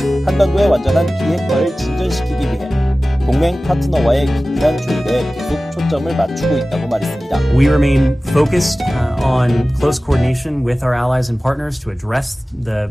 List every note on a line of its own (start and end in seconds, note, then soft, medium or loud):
0.00 0.68 C#2 medium
0.00 0.15 C#3 medium
0.00 0.15 G#3 medium
0.00 0.16 B3 medium
0.00 0.16 F4 medium
0.00 0.16 G#4 medium
0.00 0.28 B4 medium
0.28 0.37 C#3 medium
0.28 0.38 G#3 medium
0.28 0.38 B3 medium
0.28 0.38 F4 medium
0.28 0.38 G#4 medium
0.28 0.73 C#5 medium
0.45 0.57 B3 soft
0.45 0.57 F4 medium
0.45 0.57 G#4 medium
0.57 0.68 C#3 medium
0.57 0.68 G#3 medium
0.57 0.68 B3 medium
0.57 0.68 F4 medium
0.57 0.68 G#4 medium
0.76 0.89 B3 soft
0.76 0.88 F4 medium
0.76 0.87 G#4 medium
0.87 1.61 F#2 medium
0.87 1.07 C3 medium
0.87 1.07 E3 medium
0.87 1.08 A3 medium
0.87 1.08 E4 medium
0.87 1.08 F#4 medium
0.87 1.07 C5 loud
1.08 1.35 E5 medium
1.19 1.29 C3 medium
1.19 1.29 E3 medium
1.19 1.30 A3 medium
1.19 1.30 E4 medium
1.19 1.30 F#4 medium
1.37 1.50 A3 soft
1.37 1.49 E4 medium
1.37 1.49 F#4 medium
1.37 1.49 E5 medium
1.49 1.60 C3 medium
1.49 1.60 E3 medium
1.49 1.61 A3 medium
1.49 1.61 E4 medium
1.49 1.61 F#4 medium
1.49 1.67 C5 medium
1.67 1.80 A3 soft
1.67 1.80 E4 soft
1.67 1.79 F#4 medium
1.67 1.79 D5 medium
1.79 2.53 B1 medium
1.79 1.99 B2 medium
1.79 2.00 F#3 medium
1.79 2.00 A3 medium
1.79 2.00 D#4 medium
1.79 2.00 F#4 medium
1.79 2.05 D#5 medium
2.04 2.10 A4 medium
2.10 2.21 B2 medium
2.10 2.21 F#3 medium
2.10 2.21 A3 medium
2.10 2.22 D#4 medium
2.10 2.21 F#4 medium
2.10 2.56 B4 medium
2.30 2.41 A3 soft
2.30 2.42 D#4 soft
2.30 2.41 F#4 medium
2.42 2.52 B2 medium
2.42 2.52 F#3 medium
2.42 2.52 A3 medium
2.42 2.53 D#4 medium
2.42 2.53 F#4 medium
2.59 2.71 A3 soft
2.59 2.72 D#4 soft
2.59 2.71 F#4 medium
2.70 3.45 C2 medium
2.70 2.91 C3 medium
2.70 2.91 G3 medium
2.70 2.91 B3 medium
2.70 2.91 E4 medium
2.70 2.91 G4 medium
3.02 3.13 C3 medium
3.02 3.13 G3 medium
3.02 3.13 B3 medium
3.02 3.14 E4 medium
3.02 3.14 G4 medium
3.20 3.32 B3 soft
3.20 3.32 E4 soft
3.20 3.32 G4 medium
3.32 3.43 C3 medium
3.32 3.43 G3 medium
3.32 3.44 B3 medium
3.32 3.44 E4 medium
3.32 3.44 G4 medium
3.52 3.64 B3 soft
3.52 3.64 E4 medium
3.52 3.64 G4 medium
3.63 4.37 C#2 medium
3.63 3.84 C#3 medium
3.63 3.84 E3 medium
3.63 3.84 A3 medium
3.63 3.84 C#4 medium
3.63 3.84 G4 medium
3.95 4.06 C#3 medium
3.95 4.06 E3 medium
3.95 4.06 A3 medium
3.95 4.06 C#4 medium
3.95 4.06 G4 medium
4.14 4.26 A3 soft
4.14 4.26 C#4 medium
4.14 4.25 G4 medium
4.26 4.36 C#3 medium
4.26 4.37 E3 medium
4.26 4.37 A3 medium
4.26 4.37 C#4 medium
4.26 4.37 G4 medium
4.44 4.55 A3 soft
4.44 4.57 C#4 medium
4.44 4.56 G4 medium
4.56 5.30 B1 medium
4.56 4.76 B2 medium
4.56 4.76 F#3 medium
4.56 4.76 A3 medium
4.56 4.76 D#4 medium
4.56 4.76 F#4 medium
4.61 4.77 B4 medium
4.78 4.89 D#5 medium
4.88 4.98 B2 medium
4.88 4.98 F#3 medium
4.88 4.98 A3 medium
4.88 4.98 D#4 medium
4.88 4.98 F#4 medium
4.88 5.07 D#5 loud
5.05 5.18 A3 soft
5.05 5.18 D#4 soft
5.05 5.17 F#4 medium
5.05 5.18 D#5 loud
5.18 5.28 B2 medium
5.18 5.29 F#3 medium
5.18 5.29 A3 medium
5.18 5.29 D#4 medium
5.18 5.29 F#4 loud
5.18 5.39 B4 medium
5.36 5.49 A3 soft
5.36 5.49 D#4 medium
5.36 5.48 F#4 medium
5.36 6.30 D5 medium
5.48 6.22 E2 medium
5.48 5.68 E3 medium
5.48 5.68 B3 medium
5.48 5.68 D4 medium
5.48 5.69 G4 medium
5.79 5.90 E3 medium
5.79 5.90 B3 medium
5.79 5.90 D4 medium
5.79 5.90 G4 medium
5.97 6.08 B3 soft
5.97 6.09 D4 soft
5.97 6.09 G4 medium
6.09 6.20 E3 medium
6.09 6.20 B3 medium
6.09 6.21 D4 medium
6.09 6.21 G4 medium
6.28 6.41 B3 medium
6.28 6.41 D4 medium
6.28 6.40 G4 medium
6.40 7.14 A1 medium
6.40 6.60 E3 medium
6.40 6.60 G3 medium
6.40 6.61 C4 medium
6.40 6.61 E4 medium
6.40 6.61 A4 medium
6.40 6.61 C5 medium
6.61 6.90 E5 medium
6.71 6.82 E3 medium
6.71 6.83 G3 medium
6.71 6.82 C4 medium
6.71 6.82 E4 medium
6.71 6.83 A4 medium
6.91 7.02 E5 medium
7.02 7.13 E3 medium
7.02 7.13 G3 medium
7.02 7.13 C4 medium
7.02 7.13 E4 medium
7.02 7.13 A4 medium
7.02 7.20 C5 medium
7.20 7.32 A4 medium
7.32 8.07 C2 medium
7.32 7.52 C3 medium
7.32 7.53 G3 medium
7.32 7.53 A#3 medium
7.32 7.53 E4 medium
7.32 7.53 G4 medium
7.32 7.62 A#4 medium
7.63 7.74 C3 medium
7.63 7.74 G3 medium
7.63 7.74 A#3 medium
7.63 7.74 E4 medium
7.63 7.75 G4 medium
7.63 8.10 C5 medium
7.95 8.06 C3 medium
7.95 8.06 G3 medium
7.95 8.06 A#3 medium
7.95 8.06 E4 medium
7.95 8.06 G4 medium
8.25 8.50 A1 medium
8.25 8.46 E3 medium
8.25 8.46 G3 medium
8.25 8.45 C4 medium
8.25 8.46 E4 medium
8.25 8.46 A4 medium
8.25 8.33 C5 medium
8.46 8.74 E5 medium
8.56 8.82 G1 medium
8.56 8.67 E3 medium
8.56 8.67 G3 medium
8.56 8.67 C4 medium
8.56 8.67 E4 medium
8.56 8.67 A4 medium
8.80 8.89 F#5 medium
8.86 9.13 A1 medium
8.86 8.98 E3 medium
8.86 8.98 G3 medium
8.86 8.98 C4 medium
8.86 8.98 E4 medium
8.86 8.98 A4 medium
8.86 9.20 E5 medium
9.17 9.42 B1 medium
9.17 9.37 B2 soft
9.17 9.37 F#3 medium
9.17 9.37 A3 medium
9.17 9.38 D#4 medium
9.17 9.38 F#4 medium
9.17 9.77 D#5 medium
9.48 9.75 C2 medium
9.48 9.59 B2 medium
9.48 9.60 F#3 medium
9.48 9.59 A3 medium
9.48 9.60 D#4 medium
9.48 9.60 F#4 medium
9.78 10.05 D#2 medium
9.78 9.90 B2 medium
9.78 9.91 F#3 medium
9.78 9.91 A3 medium
9.78 9.91 D#4 medium
9.78 9.91 F#4 medium
10.10 10.27 E2 medium
10.10 10.25 E3 medium
10.10 10.25 B3 medium
10.10 10.26 D4 medium
10.10 10.26 G4 medium
10.10 10.28 E5 medium